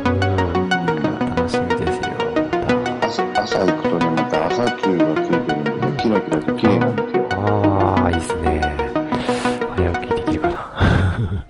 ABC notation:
X:1
M:4/4
L:1/16
Q:1/4=91
K:Blyd
V:1 name="Synth arpeggio sound"
B, f A F f A D B, B, B, A F f A D E | B, f A F f A D B, B, B, A F f A D E | B, f A F f A D B, B, B, A F f A D E | B, f A F f A D B, B, B, A F f A D E |]